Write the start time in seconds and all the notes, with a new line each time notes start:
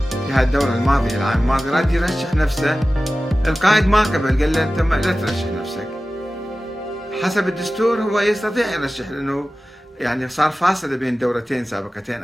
Already playing: C5 D6
0.11 G2 A#3 F4 G4 D5, open hi-hat
0.36 F5, kick
0.40 C5
0.61 G2 A#3 F4 G4 F5, open hi-hat
0.67 A5
0.85 kick
0.99 G2 A#3 F4 G4 D5
1.10 open hi-hat
1.34 F3 C4 F4 A4 D#5, kick
1.59 open hi-hat
1.73 F3 C4 F4 A4 F5
1.83 kick
2.08 C3 C4 F4 A4 D#5, open hi-hat
2.33 kick
2.57 C3 C4 D#4 A#4 D#5, open hi-hat
2.82 kick
2.96 C3 C4 D#4 A#4 D5
3.06 open hi-hat
3.31 D#3 A#3 D#4 G4, kick
3.45 open hi-hat
3.56 open hi-hat
3.65 G4
3.69 D#3 A#3 D#4 G4 D#5
3.80 kick
4.05 G2 A#3 F4 G4 D5, open hi-hat
4.29 kick
4.54 G2 A#3 F4 G4 F5, open hi-hat
4.79 kick
4.92 G2 A#3 F4 G4 D5
5.03 open hi-hat
5.28 A#3 F4 G4 D5, snare, clap, floor tom
5.36 C5
5.44 F5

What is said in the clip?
في هذه الدورة الماضية العام الماضي راد يرشح نفسه القائد ما قبل قال له لا ترشح نفسك. حسب الدستور هو يستطيع يرشح لأنه يعني صار فاصلة بين دورتين سابقتين